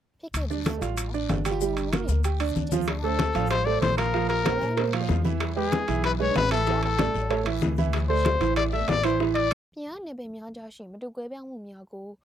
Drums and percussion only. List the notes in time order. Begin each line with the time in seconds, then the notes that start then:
0.34 high conga, high timbale, long guiro, claves, maracas
0.50 high conga, maracas
0.66 high conga, high timbale, short guiro, maracas
0.82 high conga, high timbale, short guiro, maracas
0.97 high conga, high timbale, long guiro, claves, maracas
1.14 high conga, maracas
1.29 high conga, high timbale, low timbale, short guiro, maracas
1.45 high timbale, short guiro, claves, maracas
1.61 high conga, long guiro, maracas
1.77 high conga, high timbale, maracas
1.93 high conga, high timbale, short guiro, claves, maracas
2.08 high conga, short guiro, maracas
2.24 high conga, high timbale, long guiro, maracas
2.40 high conga, high timbale, claves, maracas
2.56 high conga, short guiro, maracas
2.72 high conga, short guiro, maracas
2.88 high bongo, high conga, high timbale, long guiro, claves
3.04 high conga
3.19 high bongo, high conga, high timbale, short guiro
3.35 high conga, high timbale, short guiro
3.51 high bongo, high conga, high timbale, long guiro, claves
3.67 high conga
3.82 high bongo, low bongo, high conga, high timbale, short guiro
3.98 high timbale, short guiro, claves
4.14 high bongo, high conga, long guiro
4.30 high bongo, high conga, high timbale
4.45 high bongo, high conga, high timbale, short guiro, claves
4.61 high bongo, high conga, short guiro
4.77 high bongo, high conga, high timbale, long guiro
4.93 high conga, high timbale, claves
5.09 high bongo, low bongo, high conga, short guiro
5.25 high bongo, high conga, short guiro
5.40 high bongo, high conga, high timbale, long guiro, claves
5.57 high conga
5.72 high bongo, high conga, high timbale, short guiro
5.88 high conga, high timbale, short guiro
6.04 high bongo, high conga, high timbale, long guiro, claves
6.20 high conga
6.36 high bongo, low bongo, high conga, high timbale, low timbale, short guiro
6.51 high timbale, short guiro, claves
6.67 high bongo, high conga, long guiro
6.83 high bongo, high conga, high timbale
6.98 high bongo, high conga, high timbale, short guiro, claves
7.14 high bongo, high conga, short guiro
7.30 high bongo, high conga, high timbale, long guiro
7.46 high conga, high timbale, claves
7.62 high bongo, low bongo, high conga, short guiro
7.78 high bongo, high conga, short guiro
7.93 high bongo, high conga, high timbale, long guiro, claves
8.10 high conga
8.25 high bongo, high conga, high timbale, short guiro
8.41 high conga, high timbale, short guiro
8.56 high bongo, high conga, high timbale, long guiro, claves
8.73 high conga
8.88 high bongo, low bongo, high conga, high timbale, low timbale, short guiro
9.04 high timbale, short guiro, claves
9.20 high bongo, high conga, long guiro
9.35 high bongo, high conga, high timbale